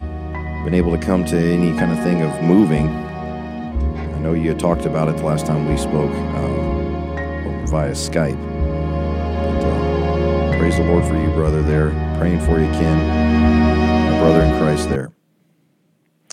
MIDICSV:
0, 0, Header, 1, 11, 480
1, 0, Start_track
1, 0, Key_signature, -6, "minor"
1, 0, Tempo, 977199
1, 1842, Time_signature, 4, 2, 24, 8
1, 3280, Tempo, 964630
1, 7399, End_track
2, 0, Start_track
2, 0, Title_t, "Felt piano"
2, 0, Program_c, 0, 0
2, 0, Control_c, 0, 64, 127
2, 169, Note_on_c, 0, 83, 24
2, 170, Note_on_c, 0, 95, 25
2, 872, Note_on_c, 0, 80, 31
2, 875, Note_on_c, 0, 92, 43
2, 1586, Note_off_c, 0, 83, 0
2, 1586, Note_off_c, 0, 95, 0
2, 1851, Control_c, 0, 64, 0
2, 1932, Control_c, 0, 64, 127
2, 2298, Note_off_c, 0, 80, 0
2, 2300, Note_off_c, 0, 92, 0
2, 3526, Note_on_c, 0, 94, 48
2, 4936, Note_off_c, 0, 94, 0
2, 5194, Note_on_c, 0, 95, 63
2, 5676, Control_c, 0, 64, 0
2, 5759, Control_c, 0, 64, 127
2, 6621, Note_off_c, 0, 95, 0
2, 7399, End_track
3, 0, Start_track
3, 0, Title_t, "Violin section"
3, 0, Program_c, 1, 48
3, 5664, Note_on_c, 1, 90, 63
3, 5668, Note_on_c, 1, 87, 61
3, 5668, Note_on_c, 1, 94, 63
3, 7399, Note_off_c, 1, 87, 0
3, 7399, Note_off_c, 1, 90, 0
3, 7399, Note_off_c, 1, 94, 0
3, 7399, End_track
4, 0, Start_track
4, 0, Title_t, "Violin section"
4, 0, Program_c, 2, 48
4, 0, Note_on_c, 2, 75, 50
4, 1819, Note_off_c, 2, 75, 0
4, 1843, Note_on_c, 2, 73, 55
4, 3738, Note_off_c, 2, 73, 0
4, 3758, Note_on_c, 2, 73, 71
4, 5649, Note_off_c, 2, 73, 0
4, 5669, Note_on_c, 2, 75, 86
4, 7399, Note_off_c, 2, 75, 0
4, 7399, End_track
5, 0, Start_track
5, 0, Title_t, "Violin section"
5, 0, Program_c, 3, 48
5, 0, Note_on_c, 3, 66, 43
5, 1824, Note_off_c, 3, 66, 0
5, 1847, Note_on_c, 3, 65, 53
5, 3739, Note_off_c, 3, 65, 0
5, 3755, Note_on_c, 3, 65, 71
5, 5647, Note_off_c, 3, 65, 0
5, 5668, Note_on_c, 3, 66, 81
5, 7399, Note_off_c, 3, 66, 0
5, 7399, End_track
6, 0, Start_track
6, 0, Title_t, "Viola section"
6, 0, Program_c, 4, 48
6, 0, Note_on_c, 4, 58, 52
6, 1821, Note_off_c, 4, 58, 0
6, 1844, Note_on_c, 4, 56, 66
6, 3738, Note_off_c, 4, 56, 0
6, 3756, Note_on_c, 4, 56, 82
6, 5648, Note_off_c, 4, 56, 0
6, 5662, Note_on_c, 4, 58, 107
6, 7399, Note_off_c, 4, 58, 0
6, 7399, End_track
7, 0, Start_track
7, 0, Title_t, "French horn section"
7, 0, Program_c, 5, 60
7, 0, Note_on_c, 5, 54, 52
7, 0, Note_on_c, 5, 58, 45
7, 1757, Note_off_c, 5, 54, 0
7, 1757, Note_off_c, 5, 58, 0
7, 1841, Note_on_c, 5, 61, 59
7, 1842, Note_on_c, 5, 53, 59
7, 3736, Note_off_c, 5, 61, 0
7, 3737, Note_off_c, 5, 53, 0
7, 3747, Note_on_c, 5, 61, 76
7, 3748, Note_on_c, 5, 53, 78
7, 5579, Note_off_c, 5, 53, 0
7, 5579, Note_off_c, 5, 61, 0
7, 5663, Note_on_c, 5, 54, 89
7, 5665, Note_on_c, 5, 63, 89
7, 7399, Note_off_c, 5, 54, 0
7, 7399, Note_off_c, 5, 63, 0
7, 7399, End_track
8, 0, Start_track
8, 0, Title_t, "Cello section"
8, 0, Program_c, 6, 48
8, 0, Note_on_c, 6, 39, 42
8, 1822, Note_off_c, 6, 39, 0
8, 1848, Note_on_c, 6, 39, 54
8, 3740, Note_off_c, 6, 39, 0
8, 3757, Note_on_c, 6, 39, 55
8, 5648, Note_off_c, 6, 39, 0
8, 5668, Note_on_c, 6, 39, 72
8, 7399, Note_off_c, 6, 39, 0
8, 7399, End_track
9, 0, Start_track
9, 0, Title_t, "Double bass section"
9, 0, Program_c, 7, 48
9, 0, Note_on_c, 7, 39, 46
9, 1821, Note_off_c, 7, 39, 0
9, 1839, Note_on_c, 7, 39, 59
9, 3736, Note_off_c, 7, 39, 0
9, 3754, Note_on_c, 7, 39, 75
9, 5646, Note_off_c, 7, 39, 0
9, 5664, Note_on_c, 7, 39, 91
9, 7399, Note_off_c, 7, 39, 0
9, 7399, End_track
10, 0, Start_track
10, 0, Title_t, "Synth drone"
10, 0, Program_c, 8, 95
10, 0, Note_on_c, 8, 39, 62
10, 1824, Note_off_c, 8, 39, 0
10, 1832, Note_on_c, 8, 39, 67
10, 3732, Note_off_c, 8, 39, 0
10, 3754, Note_on_c, 8, 39, 71
10, 5647, Note_off_c, 8, 39, 0
10, 5662, Note_on_c, 8, 39, 79
10, 7399, Note_off_c, 8, 39, 0
10, 7399, End_track
11, 0, Start_track
11, 0, Title_t, "Taiko and cinematic ensemble drums"
11, 399, Note_on_c, 9, 41, 59
11, 448, Note_off_c, 9, 41, 0
11, 881, Note_on_c, 9, 41, 65
11, 930, Note_off_c, 9, 41, 0
11, 1360, Note_on_c, 9, 41, 62
11, 1409, Note_off_c, 9, 41, 0
11, 1842, Note_on_c, 9, 41, 86
11, 1891, Note_off_c, 9, 41, 0
11, 2321, Note_on_c, 9, 41, 61
11, 2370, Note_off_c, 9, 41, 0
11, 2799, Note_on_c, 9, 41, 67
11, 2848, Note_off_c, 9, 41, 0
11, 3278, Note_on_c, 9, 41, 69
11, 3328, Note_off_c, 9, 41, 0
11, 3756, Note_on_c, 9, 41, 89
11, 3806, Note_off_c, 9, 41, 0
11, 4233, Note_on_c, 9, 41, 67
11, 4283, Note_off_c, 9, 41, 0
11, 4711, Note_on_c, 9, 41, 75
11, 4761, Note_off_c, 9, 41, 0
11, 5185, Note_on_c, 9, 47, 87
11, 5235, Note_off_c, 9, 47, 0
11, 5303, Note_on_c, 9, 45, 90
11, 5353, Note_off_c, 9, 45, 0
11, 5426, Note_on_c, 9, 45, 91
11, 5475, Note_off_c, 9, 45, 0
11, 5544, Note_on_c, 9, 43, 103
11, 5594, Note_off_c, 9, 43, 0
11, 5663, Note_on_c, 9, 41, 99
11, 5713, Note_off_c, 9, 41, 0
11, 6150, Note_on_c, 9, 41, 74
11, 6199, Note_off_c, 9, 41, 0
11, 6638, Note_on_c, 9, 41, 74
11, 6688, Note_off_c, 9, 41, 0
11, 7120, Note_on_c, 9, 41, 83
11, 7170, Note_off_c, 9, 41, 0
11, 7399, End_track
0, 0, End_of_file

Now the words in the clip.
been able to come to any kind of thing of moving. I know you talked about it the last time we spoke um, via Skype, but um, Praise the Lord for you, brother, there. Praying for you, Ken, my brother in Christ there.